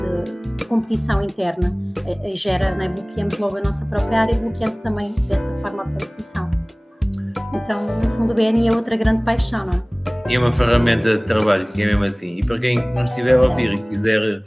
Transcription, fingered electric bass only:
0.00 0.19 G1 medium
0.45 0.57 B1 medium
0.79 muted fingered electric bass stroke soft
0.94 1.21 D2 medium
1.62 1.89 G2 medium
1.96 2.22 G1 medium
2.49 2.64 C2 medium
2.64 2.90 D2 medium
3.16 3.28 E2 medium
3.50 muted fingered electric bass stroke soft
3.64 3.91 D2 medium
3.98 4.25 G1 medium
4.51 4.63 F1 medium
4.66 muted fingered electric bass stroke soft
4.84 4.96 G1 medium
5.18 5.30 B1 medium
5.33 5.60 C2 medium
5.85 5.97 D2 medium
6.19 muted fingered electric bass stroke soft
6.35 6.61 E2 medium
7.02 7.28 G2 medium
7.36 7.62 G1 medium
7.88 8.00 A1 medium
8.04 8.30 B1 medium
8.56 8.68 C2 medium
8.91 muted fingered electric bass stroke soft
9.05 9.39 B1 medium
9.39 9.65 C2 medium
9.92 10.17 F#1 medium
10.25 10.37 A1 medium
10.40 10.66 D#2 medium
10.74 11.00 E2 medium
11.26 11.38 F#2 medium
11.60 muted fingered electric bass stroke soft
11.75 12.01 G2 medium
12.43 12.78 B2 medium
12.77 13.03 B1 medium
13.29 13.41 D2 medium
13.43 13.70 E2 medium
13.96 14.05 G#2 medium

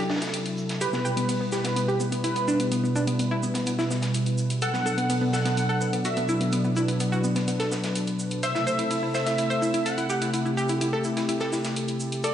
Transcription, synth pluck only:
0.10 0.19 D4 medium
0.81 0.90 G4 medium
0.93 1.02 B3 medium
1.05 1.14 G4 medium
1.17 1.26 B3 medium
1.29 1.38 B3 medium
1.41 1.50 B3 medium
1.52 1.62 G4 medium
1.65 1.74 B3 medium
1.76 1.86 B3 medium
1.88 1.98 G4 loud
2.00 2.10 B3 medium
2.12 2.21 B3 medium
2.24 2.33 E4 medium
2.36 2.45 B3 medium
2.48 2.57 D4 medium
2.60 2.69 B3 medium
2.72 2.81 B3 medium
2.84 2.93 B3 medium
2.96 3.05 D4 medium
3.07 3.17 B3 medium
3.19 3.29 B3 medium
3.31 3.40 E4 medium
3.43 3.52 B3 medium
3.55 3.64 B3 medium
3.67 3.76 B3 medium
3.79 3.88 E4 medium
3.90 4.00 B3 medium
4.62 4.71 A4 loud
4.74 4.83 B3 medium
4.86 4.95 A4 medium
4.98 5.07 B3 medium
5.10 5.19 B3 medium
5.21 5.31 B3 medium
5.33 5.43 A4 medium
5.45 5.55 B3 medium
5.57 5.67 B3 medium
5.69 5.78 A4 medium
5.81 5.90 B3 medium
5.93 6.02 B3 medium
6.05 6.14 F#4 medium
6.17 6.26 B3 medium
6.29 6.38 E4 medium
6.41 6.50 B3 medium
6.53 6.62 B3 medium
6.65 6.74 B3 medium
6.76 6.86 E4 medium
6.88 6.98 B3 medium
7.00 7.10 B3 medium
7.12 7.21 F#4 medium
7.24 7.33 B3 medium
7.36 7.45 B3 medium
7.48 7.57 B3 medium
7.60 7.69 A4 medium
7.72 7.81 B3 medium
8.43 8.52 C5 loud
8.55 8.64 E4 medium
8.67 8.76 C5 medium
8.79 8.88 E4 medium
8.91 9.00 E4 medium
9.03 9.12 E4 medium
9.15 9.24 C5 medium
9.27 9.36 E4 medium
9.38 9.48 E4 medium
9.50 9.59 C5 medium
9.62 9.71 E4 medium
9.74 9.83 E4 medium
9.86 9.95 A4 medium
9.98 10.07 E4 medium
10.10 10.19 G4 medium
10.22 10.31 E4 medium
10.34 10.43 E4 medium
10.45 10.55 E4 medium
10.57 10.67 G4 medium
10.69 10.79 E4 medium
10.81 10.90 E4 medium
10.93 11.02 A4 loud
11.05 11.14 E4 medium
11.17 11.26 E4 medium
11.29 11.38 E4 medium
11.41 11.50 A4 medium
11.53 11.62 E4 medium
12.24 12.33 A4 loud

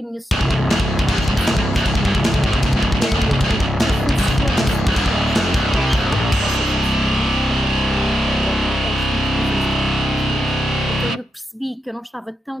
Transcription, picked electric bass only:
0.32 0.40 C1 loud
0.41 0.50 C1 medium
0.51 0.69 C1 medium
0.72 0.80 D#1 loud
0.80 0.98 C1 medium
0.99 1.08 C1 medium
1.09 1.18 C1 medium
1.18 1.27 C1 medium
1.28 1.37 C1 medium
1.38 1.47 F1 medium
1.49 1.56 C1 medium
1.57 1.75 C1 medium
1.76 1.85 C1 loud
1.86 1.95 C1 medium
1.95 2.04 C1 medium
2.05 2.14 G1 medium
2.15 2.24 C1 medium
2.25 2.33 C1 medium
2.34 2.43 C1 medium
2.44 2.53 G#1 loud
2.53 2.62 C1 medium
2.63 2.72 C1 medium
2.74 2.82 C1 loud
2.83 2.92 C1 medium
2.92 3.01 C1 medium
3.02 muted picked electric bass stroke soft
3.12 3.21 D#1 loud
3.22 3.31 C1 medium
3.32 3.40 C1 medium
3.41 3.50 C1 loud
3.51 3.60 C1 medium
3.60 3.78 C1 medium
3.80 3.89 D#1 loud
3.90 4.08 C1 medium
4.09 4.18 C1 medium
4.19 4.28 C1 loud
4.29 4.37 C1 medium
4.38 4.47 C1 medium
4.48 4.57 F1 loud
4.59 4.67 C1 medium
4.68 4.86 C1 medium
4.87 4.96 C1 medium
4.96 5.06 D#1 loud
5.06 5.33 D1 loud
5.37 5.54 F1 loud
5.55 5.73 C1 medium
5.74 5.92 C2 loud
5.93 6.12 C1 loud
6.14 6.32 A#1 medium
6.32 11.04 C1 loud

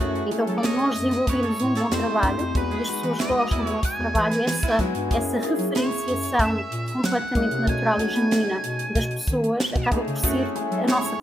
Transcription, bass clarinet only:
0.00 0.21 F#2 medium
0.47 0.58 F#3 medium
0.95 1.17 F#2 medium
1.27 1.49 F#2 medium
1.59 1.81 A2 medium
1.91 2.02 F2 medium
2.23 2.34 G2 medium
2.39 2.50 F2 medium
2.55 2.77 E2 medium
3.03 3.14 E3 medium
3.51 3.73 E2 medium
3.99 4.10 E2 medium
4.15 4.37 E3 medium
4.46 4.58 E3 medium
4.79 4.90 F#3 medium
4.95 5.06 G2 medium
5.11 5.33 F#2 medium
5.59 5.70 F#3 medium
6.07 6.29 F#2 medium
6.39 6.62 F#2 medium
6.71 6.93 A#2 medium
7.03 7.14 F#3 medium
7.35 7.46 G#3 medium
7.51 7.62 C3 medium
7.67 7.90 B2 medium
8.15 8.26 B3 medium
8.63 8.86 B2 medium
8.95 9.18 B2 medium
9.27 9.50 D#3 medium
9.76 9.87 B2 medium
10.07 10.19 C#3 medium
10.24 10.46 F#2 medium
10.71 10.82 F#3 medium

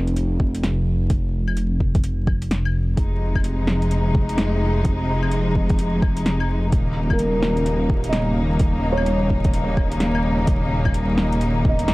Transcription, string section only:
2.97 6.69 C3 medium
2.97 6.69 F3 medium
2.97 6.69 G#3 medium
2.97 6.69 D#4 medium
6.72 11.93 C#3 medium
6.72 11.93 G3 medium
6.72 11.93 A#3 medium
6.72 11.93 D#4 medium

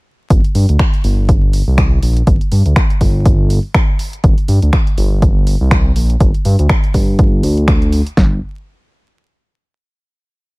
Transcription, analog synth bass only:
0.30 0.41 G1 loud
0.55 0.66 G2 medium
0.69 0.77 D2 medium
1.04 1.62 G1 loud
1.67 1.99 C2 loud
2.02 2.22 A#1 medium
2.27 2.38 G1 loud
2.52 2.63 G2 medium
2.66 2.74 D2 medium
3.01 3.59 G1 loud
4.24 4.35 G1 loud
4.48 4.59 G2 medium
4.62 4.71 D2 medium
4.98 5.56 G1 loud
5.61 5.92 C2 loud
5.96 6.16 A#1 medium
6.21 6.31 G1 loud
6.45 6.56 G2 medium
6.59 6.67 D2 medium
6.94 7.43 G1 loud
7.44 8.02 D2 medium
8.17 8.40 G1 medium

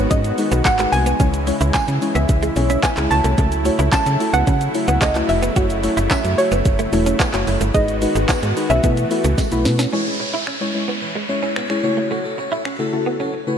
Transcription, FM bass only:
0.11 0.32 G#2 loud
0.52 0.62 B1 loud
0.65 0.87 G#1 loud
0.93 1.14 C2 medium
1.20 1.52 C#2 loud
1.61 1.72 C#2 medium
1.74 1.80 C#3 soft
1.88 1.99 C#3 loud
2.15 2.26 C#2 medium
2.29 2.51 C#2 loud
2.56 2.78 B1 loud
2.97 3.08 C#2 loud
3.11 3.22 C#2 loud
3.24 3.35 C2 medium
3.38 3.70 C#2 loud
3.79 3.90 C#2 loud
4.06 4.17 C#3 loud
4.34 4.44 C#2 medium
4.47 4.69 C#3 loud
4.88 4.99 C#2 medium
5.02 5.23 C#2 loud
5.29 5.51 F1 medium
5.56 5.89 F#1 loud
5.97 6.08 F#1 medium
6.24 6.35 F#2 medium
6.52 6.62 F#1 medium
6.66 6.87 F#1 medium
6.93 7.14 E1 loud
7.34 7.44 F#1 medium
7.47 7.58 F#1 medium
7.61 7.72 G1 medium
7.75 8.07 G#1 loud
8.15 8.26 G#1 medium
8.43 8.53 G#2 loud
8.70 8.81 B1 loud
8.84 9.05 B2 loud
9.25 9.35 C#2 medium
9.52 9.67 B1 medium
9.65 9.87 B2 loud

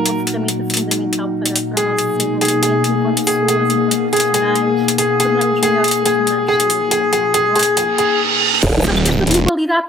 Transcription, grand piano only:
0.00 0.19 A#4 medium
1.77 2.33 G#4 medium
2.41 2.61 G#4 medium
2.63 3.19 G#4 medium
3.27 3.47 G#4 medium
3.48 4.05 G#4 medium
4.13 4.32 G#4 medium
4.34 4.90 G#4 loud
4.98 5.18 G#4 medium
5.20 5.61 G#4 loud
5.63 6.04 G#4 loud
6.06 6.47 G#4 medium
6.48 6.90 G#4 loud
6.91 7.11 G#4 loud
7.13 7.33 G#4 loud
7.34 7.54 G#4 loud
7.56 7.75 G#4 loud
7.77 7.97 G#4 loud
7.98 8.18 G#4 loud

